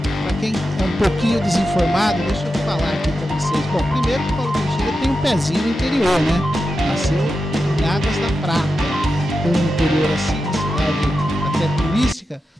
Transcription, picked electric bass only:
0.05 G1
0.56 G1
0.79 F2
1.04 G1
1.30 G1
1.55 G1
1.79 F1
2.06 G1
2.55 G1
2.79 F2
3.05 G1
3.30 G1
3.55 G1
3.79 D2
4.04 G1
4.56 G1
4.79 F2
5.04 G1
5.30 G1
5.55 D#2
5.79 A1
6.05 G1
6.55 G1
6.79 F2
7.04 G1
7.29 G1
7.55 G1
7.78 D2
8.04 G1
8.55 G1
8.79 F2
9.04 G1
9.29 G1
9.54 G1
9.79 F1
10.04 G1
10.54 G1
10.78 F2
11.03 G1
11.29 G1
11.54 G1
11.78 D2
12.03 G1

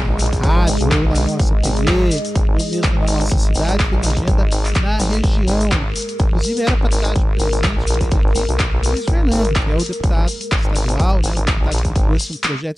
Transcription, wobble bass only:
0.09 A#1
0.43 G#1
0.68 G#1
0.81 B1
1.39 G#1
1.64 G#1
2.35 G#1
2.83 G#1
3.32 G#1
3.56 G#1
3.93 A#1
4.28 G#1
5.00 G#1
5.24 G#1
5.48 G#1
6.20 G#1
6.68 G#1
7.16 G#1
7.40 G#1
7.77 A#1
8.12 G#1
8.36 G#1
8.49 B1
9.08 G#1
9.32 G#1
10.04 G#1
10.52 G#1
11.00 G#1
11.24 G#1
11.61 A#1
11.96 G#1

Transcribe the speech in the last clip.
rádio, ou na nossa TV, ou mesmo na nossa cidade, tem uma agenda na região. Inclusive, era para estar presente com ele aqui o Luiz Fernando, que é o deputado estadual, né, o deputado que trouxe um projeto